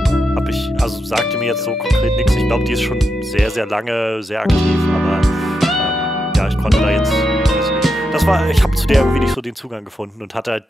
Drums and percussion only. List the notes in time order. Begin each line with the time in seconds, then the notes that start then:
0.05 kick, closed hi-hat
0.79 kick, closed hi-hat
1.16 finger snap, closed hi-hat
1.90 kick, closed hi-hat
2.28 kick, closed hi-hat
3.01 kick, closed hi-hat
3.38 kick, crash
4.50 kick, crash
5.23 kick, closed hi-hat
5.61 snare, closed hi-hat
6.34 kick, closed hi-hat
6.72 kick, closed hi-hat
7.45 kick, closed hi-hat
7.82 snare, closed hi-hat
8.57 kick, closed hi-hat
8.94 kick, closed hi-hat